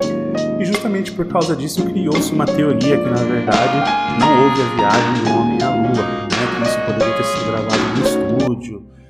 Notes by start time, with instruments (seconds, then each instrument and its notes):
Already playing: reed electric piano F#3 G#3 C#4 F4
0.00 fretless electric bass D#2, grand piano C#5, closed hi-hat
0.35 grand piano D#5, closed hi-hat
0.72 cross-stick, closed hi-hat
1.06 muted fretless electric bass stroke, closed hi-hat
1.30 fretless electric bass C#2
1.41 closed hi-hat
1.65 muted fretless electric bass stroke
1.77 fretless electric bass A#1, reed electric piano F#3 G#3 C#4 F4, cross-stick, closed hi-hat
2.10 fretless electric bass B1, reed electric piano F#3 A3 C#4, closed hi-hat
2.14 reed electric piano D4, cross-stick
2.21 reed electric piano D#4
2.35 fretless electric bass A1
2.47 fretless electric bass F#1, grand piano C#5, closed hi-hat
2.70 fretless electric bass G#1
2.81 fretless electric bass A#1, reed electric piano G#3 A#3 D4, grand piano D5, kick, closed hi-hat, muted conga, low conga
2.85 reed electric piano E4
2.91 reed electric piano F4
3.03 saxophone section F#3 A#3 C#4
3.15 saxophone section G#3 A#3 D4, closed hi-hat, high conga
3.47 saxophone section A#3 D4 F4, grand piano F#5
3.51 grand piano F5, snare, clap, closed hi-hat, high conga
3.73 high conga
3.81 grand piano G5, closed hi-hat
3.87 grand piano G#5, muted fretless electric bass stroke, muted conga
4.08 fretless electric bass D2, kick
4.20 saxophone section D4 F4 G#4, grand piano A#5, closed hi-hat, high conga
4.55 muted fretless electric bass stroke, kick, snare, closed hi-hat, high conga
4.78 fretless electric bass F2, grand piano A#5, kick
4.90 reed electric piano G#3 A#3 D4, snare, closed hi-hat
4.94 reed electric piano F4, clap
5.12 kick, snare
5.24 fretless electric bass D#2, reed electric piano G#3 C#4 F4, grand piano G#5, kick, closed hi-hat, low conga
5.29 reed electric piano F#4
5.60 fretless electric bass D#2, grand piano F5, kick, closed hi-hat, muted conga, low conga
5.82 saxophone section G#3 A#3 C#4
5.94 saxophone section G#3 A#3 D#4, closed hi-hat, muted conga, high conga
6.30 saxophone section A#3 C#4 F#4, snare, clap, closed hi-hat, high conga
6.52 high conga
6.61 grand piano D5, closed hi-hat
6.66 grand piano D#5, muted fretless electric bass stroke, muted conga
6.88 fretless electric bass C#2, kick
7.00 saxophone section C#4 F4 G#4, grand piano C#5, closed hi-hat, muted conga, high conga
7.24 muted fretless electric bass stroke
7.34 fretless electric bass A#1, kick, closed hi-hat, muted conga, high conga
7.38 snare
7.57 kick
7.69 fretless electric bass B1, reed electric piano A3 C#4 D#4, closed hi-hat, muted conga
7.73 reed electric piano F#4, snare, clap
7.94 fretless electric bass A1, snare
8.01 reed electric piano A3, grand piano C5
8.05 reed electric piano C#4 D#4 F#4, grand piano C#5, closed hi-hat, muted conga, low conga
8.29 fretless electric bass G#1
8.39 fretless electric bass A#1, reed electric piano A#3 D4 F4, grand piano D5, kick, closed hi-hat, low conga
8.43 reed electric piano G#4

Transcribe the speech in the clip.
E justamente por causa disso criou-se uma teoria que, na verdade, não houve a viagem do homem à Lua, né? que isso poderia ter sido gravado no estúdio.